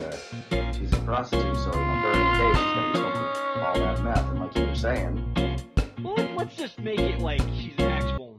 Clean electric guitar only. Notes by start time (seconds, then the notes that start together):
0.51 F3 A#3 C#4 F4
1.33 F3 A#3 C#4 F4
1.53 muted clean electric guitar stroke
2.13 F3 A#3 C#4 F4
2.94 F3 A#3 C#4 F4
3.74 F3 A#3 C#4 F4
4.55 F3 A#3 C#4 F4
5.36 F3 A#3 C#4 F4
6.17 F3 A#3 C#4 F4
6.97 F3 A#3 C#4 F4
7.78 F3 A#3 C#4 F4